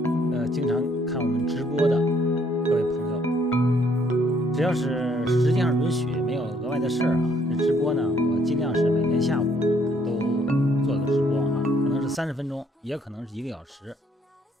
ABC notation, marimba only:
X:1
M:6/8
L:1/8
Q:3/8=69
K:E
V:1 name="Marimba"
B,2 G2 B,2 | G B,2 G2 B, | B,2 F2 B,2 | F B,2 F2 B, |
B,2 G2 B,2 | G B,2 G2 B, | C2 G2 C2 |]
V:2 name="Marimba" clef=bass
E,6 | E,6 | B,,6 | B,,6 |
E,6 | E,6 | C,6 |]